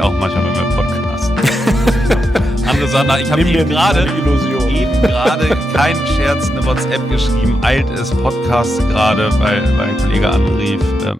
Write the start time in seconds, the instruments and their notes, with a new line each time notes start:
Already playing: ambient pad C3 C4 F4 A5, synth texture C4 D6
0.03 sub bass C2, steel tongue drum F4, kamancheh D5, kick, shaker
0.21 open hi-hat, shaker
0.36 steel tongue drum A3, low conga, tabla ge
0.55 steel tongue drum A#3, open hi-hat, shaker
0.69 sub bass G1, tabla ge, shaker
0.88 steel tongue drum A3, open hi-hat, tabla na, tabla ge, shaker
1.04 kick
1.22 sub bass A#1, steel tongue drum A3, open hi-hat, tabla na, shaker
1.37 steel tongue drum A3, kamancheh A#4, clap, low conga, shaker
1.56 tabla tin, shaker
1.70 sub bass G1, steel tongue drum A#3, tabla na, tabla tin
1.90 open hi-hat, shaker
2.05 steel tongue drum F4, shaker
2.23 kick, open hi-hat, shaker
2.37 sub bass G1, steel tongue drum A3, kick, tabla na, tabla tin, low conga
2.57 steel tongue drum A#3, open hi-hat, shaker
2.72 sub bass C2, kamancheh C5, kick, shaker
2.91 steel tongue drum A#3, open hi-hat, tabla tin, shaker
3.05 ambient pad D#4, tabla ge
3.25 steel tongue drum A#3, open hi-hat, shaker
3.39 sub bass G1, steel tongue drum A#3, tabla ge, low conga, shaker
3.58 open hi-hat, tabla na, tabla ge, shaker
3.74 steel tongue drum C4
3.85 ambient pad C5
3.92 sub bass A#1, open hi-hat, tabla na, shaker
4.07 steel tongue drum D#4, kamancheh D5, clap, tabla tin, shaker
4.25 sub bass C2, shaker
4.41 steel tongue drum A#3, tabla na, low conga
4.59 sub bass G1, steel tongue drum C4, open hi-hat, shaker
4.75 kamancheh D#5, shaker
4.93 sub bass A#1, steel tongue drum A#3, open hi-hat, shaker
5.08 kick
5.27 steel tongue drum A#3, open hi-hat, shaker
5.41 sub bass C2, steel tongue drum A#3, kamancheh D5, kick, low conga, shaker
5.60 open hi-hat, tabla tin, shaker
5.76 steel tongue drum C4, tabla ge
5.94 open hi-hat, shaker
6.09 sub bass G1, steel tongue drum D#4, tabla ge, shaker
6.27 open hi-hat, tabla na, tabla ge, shaker
6.43 steel tongue drum A#3, kick, low conga
6.61 sub bass A#1, steel tongue drum C4, open hi-hat, tabla na, shaker
6.76 kamancheh A#4, clap, shaker
6.95 steel tongue drum A#3, open hi-hat, tabla tin, shaker
7.10 sub bass G1, kamancheh A4, tabla na, tabla tin
7.29 steel tongue drum A#3, open hi-hat, shaker
7.44 sub bass G1, low conga, shaker
7.63 sub bass G1, kick, open hi-hat, shaker
7.78 steel tongue drum A#4, kick, tabla na, tabla tin
7.96 open hi-hat, shaker
8.11 sub bass C2, steel tongue drum F4, kamancheh A#4, kick, low conga, shaker
8.30 open hi-hat, tabla tin, shaker
8.45 steel tongue drum A3, tabla ge
8.64 steel tongue drum C4, open hi-hat, shaker
8.78 sub bass G1, ambient pad C4, kamancheh D5, tabla ge, shaker
8.86 ambient pad F4
8.96 steel tongue drum A3, open hi-hat, tabla na, tabla ge, shaker
9.13 low conga
9.30 sub bass C2, steel tongue drum A3, open hi-hat, tabla na, shaker
9.46 steel tongue drum A3, kamancheh C5, clap, tabla tin, shaker
9.65 sub bass C2, shaker
9.79 steel tongue drum C4, tabla na
9.98 sub bass G1, open hi-hat, shaker
10.14 steel tongue drum F4, kamancheh A#4, low conga, shaker
10.32 sub bass C2, open hi-hat, shaker
10.47 steel tongue drum A3, kick
10.66 steel tongue drum C4, open hi-hat, shaker
10.80 sub bass C2, ambient pad F3, kamancheh A4, kick, shaker
10.99 steel tongue drum A3, open hi-hat, tabla tin, shaker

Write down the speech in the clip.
auch manchmal, wenn wir podcasten. Andere Sachen. Ich habe eben gerade eben gerade kein Scherz eine WhatsApp geschrieben. Eilt es Podcaste gerade, weil weil ein Kollege anrief. Äh,